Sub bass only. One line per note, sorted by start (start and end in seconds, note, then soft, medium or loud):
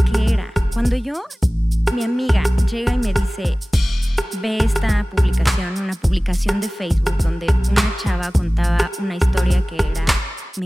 0.00 0.35 B1 medium
0.56 0.93 E1 medium
1.43 1.90 A1 loud
2.29 2.66 B1 loud
2.87 3.24 E1 medium
3.73 4.21 E1 loud
4.60 4.97 G1 loud
5.18 5.54 B1 loud
6.04 6.51 E1 loud
6.91 7.27 G1 medium
7.49 7.85 B1 medium
8.35 8.82 A1 loud
9.22 9.58 B1 loud
9.79 10.16 E1 loud